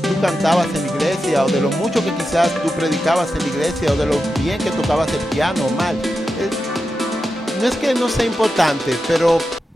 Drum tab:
HH |x-oxx-oxxxoxx-ox|x-oxx-oxxxoxxxox|x-oxx-oxxxoxx-ox|x-oxx-oxxxoxx-ox|
SD |o-r-or--o---o---|o-r-or--o---o---|o-o-o-o-o-o-o-o-|o-o-o-o-o-o-o-o-|
BD |----------------|----------------|o---o---o---o---|o---o---o---o---|

HH |x-oxx-oxxxoxx-ox|
SD |oooooooooooooooo|
BD |o---o---o---o---|